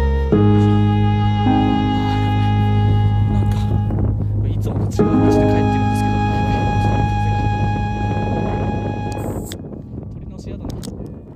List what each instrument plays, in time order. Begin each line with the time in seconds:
Already playing: double bass C#2, grand piano G#3 F4 A#4, violin A#4
0.32 double bass G#1, grand piano G#2 G#4, violin G#4
1.46 grand piano C4 D#4 G5
4.99 double bass G#1, grand piano G#2 G#4, violin G#5
5.07 grand piano G#3
5.13 grand piano C4
5.21 grand piano D#4
5.28 grand piano G#4
5.35 grand piano D#5